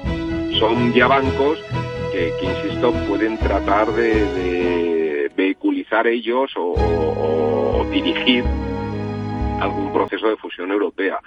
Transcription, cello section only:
\new Staff \with { instrumentName = "Cello section" } { \clef bass \time 7/8 \key b \mixolydian \tempo 4 = 125 e,8 e,8 e,8 e,8 e,8 e,8 r8 | e,8 e,8 e,8 e,8 e,8 e,8 r8 | b,8 b,8 b,8 b,8 b,8 b,8 r8 | r2. r8 |
\key gis \minor r4 b4 dis'4. | cis'4 b2~ b8 | }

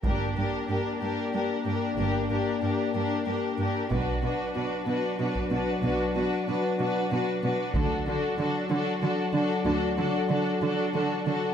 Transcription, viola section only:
\new Staff \with { instrumentName = "Viola section" } { \time 6/8 \key g \minor \tempo 4. = 62 d'8 d'8 d'8 d'8 d'8 d'8 | d'8 d'8 d'8 d'8 d'8 d'8 | d'8 d'8 d'8 d'8 d'8 d'8 | d'8 d'8 d'8 d'8 d'8 d'8 |
d'8 d'8 d'8 d'8 d'8 d'8 | d'8 d'8 d'8 d'8 d'8 d'8 | }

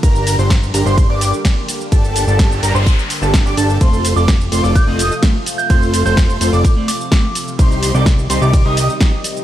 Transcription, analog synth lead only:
\new Staff \with { instrumentName = "Analog synth lead" } { \time 4/4 \key g \minor \tempo 4 = 127 bes''8. c'''16 r8 bes''16 c'''8 d'''8 r4 r16 | a''8. a''8. bes''16 c'''16 r8. a''8 d'''16 a''8 | c'''8. d'''16 r8 c'''16 d'''8 ees'''8 r4 r16 | c'''8. c'''8. c'''16 d'''16 r2 |
c'''8. d'''16 r8 c'''16 d'''8 ees'''8 r4 r16 | }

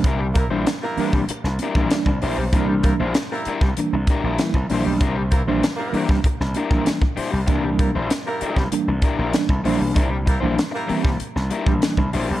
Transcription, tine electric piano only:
<<
  \new Staff \with { instrumentName = "Tine electric piano" } { \time 4/4 \key c \mixolydian \tempo 4 = 97 r2. d''8 c''8 | r1 | r1 | r1 |
r1 | }
  \new Staff \with { instrumentName = "Tine electric piano" } { \time 4/4 \key c \mixolydian r8. <e g bes d'>16 r8 <e g bes d'>8 r8 <bes c'>16 <e g bes d'>8 r8. | <e g bes d'>8. r4 r16 <e g bes d'>16 r8 <bes d'>16 <e g bes e'>16 r16 <e g bes d'>8 | r8. <e g bes d'>16 r8 <e g bes d'>8 r8 <bes d'>16 <e g bes d'>8 r8. | <e g bes d'>8. r4 r16 <e g bes d'>16 r8 <bes d'>16 <e g bes d'>16 r16 <e g bes d'>8 |
r8. <e g bes d'>16 r8 <e g bes c'>8 r8 <bes d'>16 <e g bes d'>8 r8. | }
>>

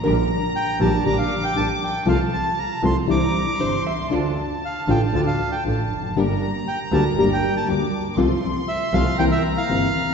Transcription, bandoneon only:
\new Staff \with { instrumentName = "Bandoneon" } { \time 4/4 \key g \dorian \tempo 4 = 118 r4 g''8 a''8 bes''16 f''8 g''16 a''8 g''8 | f''8 a''8 bes''8 c'''8 d'''4. r8 | r4 f''8 g''8 a''16 f''8 g''8 r8. | r4 g''8 a''8 bes''16 g''8 a''8 r8. |
r4 e''8 f''8 g''16 e''8 f''4~ f''16 | }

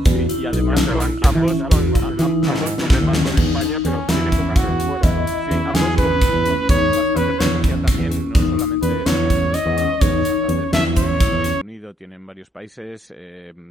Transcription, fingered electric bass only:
\new Staff \with { instrumentName = "Fingered electric bass" } { \clef bass \time 7/8 \key cis \minor \tempo 4 = 126 e,8 r8 b,,8. b,,8 r8 e8 r16 | e,8 r8 e8. gis,8 r8 dis,8 r16 | e,8 r8 e,16 r16 e,4~ e,16 e,8 r16 | e,8 r8 e,16 r16 e,4~ e,16 e,8 r16 |
e,8 r8 e,16 r16 e,4~ e,16 e,8 r16 | e,8 r8 e,16 r16 e,4~ e,16 e,8 r16 | e,8 r8 e,16 r16 e,4~ e,16 e,8 r16 | }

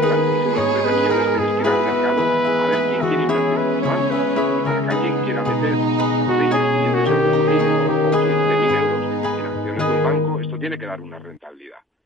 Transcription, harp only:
\new Staff \with { instrumentName = "Harp" } { \clef bass \time 3/4 \key gis \minor \tempo 4 = 111 b8 gis8 gis,8 b8 gis8 gis,8 | e'8 b8 e8 e'8 b8 e8 | cis'8 gis8 cis8 cis'8 gis8 cis8 | b8 gis8 b,8 b8 gis8 b,8 |
cis'8 ais8 dis8 cis'8 ais8 dis8 | b8 gis8 gis,8 b8 gis8 gis,8 | <dis gis b dis'>8 r2 r8 | }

